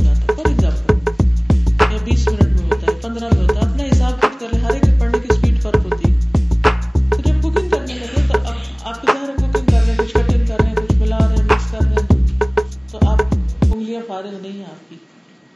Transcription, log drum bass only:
0.00 A#1
0.45 A#1
0.89 A1
1.20 A#1
1.67 A1
1.80 A#1
2.11 C2
2.41 C2
3.32 C2
3.92 A#1
4.53 A1
4.83 A#1
5.30 A#1
5.74 A1
6.05 A#1
6.52 A1
6.65 A#1
6.95 C2
7.26 C2
8.17 C2
8.77 A#1
9.38 A1
9.68 A#1
10.15 A#1
10.59 A1
10.90 A#1
11.36 A1
11.50 A#1
11.80 C2
12.11 C2
13.02 C2
13.62 A#1

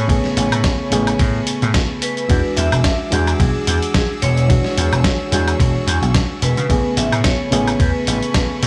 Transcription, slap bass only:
Already playing: A2
0.37 A1
0.52 A2
0.92 A1
1.20 A2
1.62 A2
2.30 E2
2.57 E2
2.72 E1
3.12 E2
3.40 B1
3.67 E2
4.22 E1
4.77 E2
4.92 E1
5.32 E2
5.60 E1
5.75 muted slap bass stroke
5.87 E2
6.02 B1
6.42 E1
6.57 C#3
6.70 A1
6.97 A1
7.12 A2
7.52 A1
7.80 E2
8.07 A1
8.62 A2

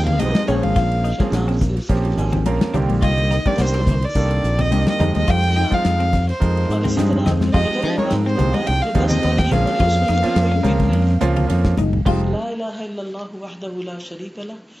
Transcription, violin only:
0.06 F5
0.19 D#5
0.48 C#5
0.63 F5
3.02 D#5
3.47 D5
3.61 C5
4.04 D5
4.61 D#5
4.89 D#5
5.17 D#5
5.30 G5
5.74 F5
6.30 C5
7.53 D#5
7.98 C#5
8.26 C5
8.54 D#5
8.67 G5
8.82 F5
9.09 D#5
9.38 G5
9.52 F5

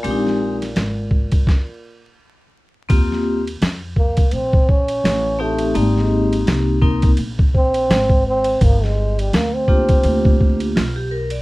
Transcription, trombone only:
Already playing: A#2
3.98 A#3
4.34 C4
4.69 C#4
5.41 A3
5.77 G3
6.01 G#3
7.55 C4
8.27 C4
8.64 A#3
8.84 G#3
9.20 G3
9.35 A#3
9.55 C4

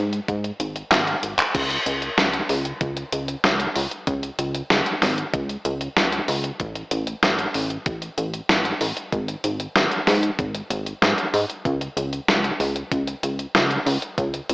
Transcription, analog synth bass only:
Already playing: G#2
0.28 G#2
0.60 G#1
0.92 G#1
1.23 G#1
1.55 C#2
1.86 C#2
2.18 C#2
2.49 C#2
2.81 C#2
3.12 C#2
3.44 C#2
3.76 C#2
4.07 C#2
4.39 C#2
4.70 C#2
5.02 G#1
5.34 C#2
5.65 C#2
5.96 C#2
6.28 C#2
6.60 A1
6.91 A1
7.23 A1
7.54 A1
7.86 A1
8.18 A1
8.49 A1
8.81 A1
9.12 G#1
9.44 G#1
9.76 G#1
10.07 G#2
10.39 G#1
10.70 G#1
11.02 G#2
11.34 G#2
11.65 C#2
11.97 C#2
12.29 C#2
12.60 C#2
12.92 C#2
13.23 C#2
13.55 C#2
13.86 C#2
14.18 C#2
14.50 C#2

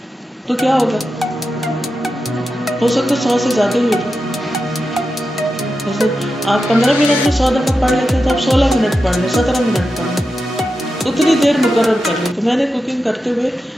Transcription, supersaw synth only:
0.59 D#3 A#3 F#4 D#5
2.26 B2 B3
3.92 D#3 A#3
5.59 C#3 G#3 F4
7.26 D#3 F#4 D#5
8.92 B2 B3
10.59 D#3 A#3
12.26 C#3 G#3 F4

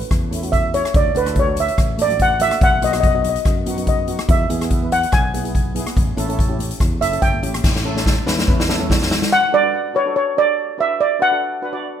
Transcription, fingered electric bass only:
0.11 E2
0.94 D2
1.15 D2
1.78 A1
2.61 B1
2.82 B1
3.45 F#2
4.29 E2
4.50 E2
5.13 B1
5.96 A1
6.17 A1
6.80 E2
7.01 F#1
7.22 G1
7.43 A1
7.64 A1
8.27 E2
8.48 E2

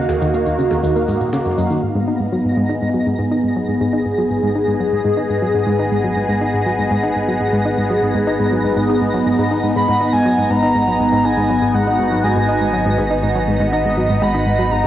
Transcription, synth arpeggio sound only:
0.09 D#2
0.21 D#2
0.34 A#3
0.46 D#2
0.59 C#3
0.71 D#2
0.83 D#2
0.96 A#3
1.08 G#2
1.21 A#2
1.33 C#3
1.45 F#2
1.58 F#2
1.70 D#3
1.83 G#2
1.95 G#2
2.08 D#4
2.20 G#2
2.32 F#3
2.45 G#2
2.57 G#2
2.69 D#4
2.82 G#2
2.94 F#3
3.06 G#2
3.19 G#2
3.31 D#4
3.44 G#2
3.56 F#3
3.68 G#2
3.81 G#2
3.93 D#4
4.05 G#2
4.18 F#3
4.30 G#2
4.43 G#2
4.55 D#4
4.68 G#2
4.80 F#3
4.92 G#2
5.05 G#2
5.17 D#4
5.30 G#2
5.42 F#3
5.54 G#2
5.67 G#2
5.79 D#4
5.92 G#2
6.04 F#3
6.16 G#2
6.29 G#2
6.41 D#4
6.54 G#2
6.66 F#3
6.79 G#2
6.91 G#2
7.03 D#4
7.16 G#2
7.28 F#3
7.40 G#2
7.53 G#2
7.65 D#4
7.78 G#2
7.90 F#3
8.02 G#2
8.15 G#2
8.27 D#4
8.40 G#2
8.52 F#3
8.64 G#2
8.77 G#2
8.89 D#4
9.01 G#2
9.14 F#3
9.26 G#2
9.39 G#2
9.51 D#4
9.64 G#2
9.76 G#2
9.88 G#2
10.01 D#4
10.13 G#2
10.25 F#3
10.38 G#2
10.50 G#2
10.63 D#4
10.75 G#2
10.88 F#3
11.00 G#2
11.12 G#2
11.25 D#4
11.37 G#2
11.50 F#3
11.62 G#2
11.75 G#2
11.87 D#4
11.99 G#2
12.12 F#3
12.24 G#2
12.36 G#2
12.49 D#4
12.61 G#2
12.73 F#3
12.86 G#2
12.98 G#2
13.11 D#4
13.23 G#2
13.36 F#3
13.48 G#2
13.60 G#2
13.73 D#4
13.85 G#2
13.97 F#3
14.10 G#2
14.22 G#2
14.34 D#4
14.47 G#2
14.59 F#3
14.72 G#2

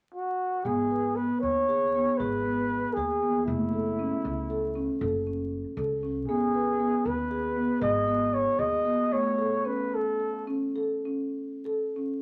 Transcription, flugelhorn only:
0.14 F#4
0.65 G#4
1.16 B4
1.41 C#5
2.17 B4
2.93 G#4
3.46 E4
6.28 G#4
7.06 B4
7.82 D#5
8.34 C#5
8.59 D#5
9.13 C#5
9.66 B4
9.94 A4

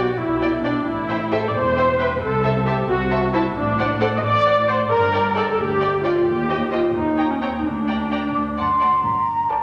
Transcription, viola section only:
Already playing: F#4
0.18 E4
0.63 D4
0.86 E4
1.32 A4
1.48 D5
1.55 C5
1.99 B4
2.21 A4
2.66 G4
2.89 F#4
3.33 E4
3.55 D4
4.01 A4
4.17 D#5
4.23 D5
4.69 C5
4.90 A#4
5.36 A4
5.51 A4
5.58 G4
6.03 F4
6.26 G4
6.72 F4
6.95 D#4
7.30 C#4
7.42 C4
7.58 D#4
7.65 D4
9.50 A#4

